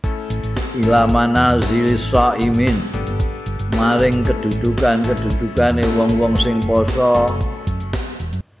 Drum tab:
HH |x-xxx-xxx-xxxxxx|x-xxx-xxx-xxxxxx|x-xxx-xxx-xxxxxx|x-xxx-xxx-xxxxxx|
SD |----o-------o---|----o-------o---|----o-------o---|----o-------o---|
BD |o---o---o---o---|o---o---o---o---|o---o---o---o---|o---o---o-o-o---|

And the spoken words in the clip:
ila manazil saimin. Maring kedudukan-kedudukane wong-wong sing poso.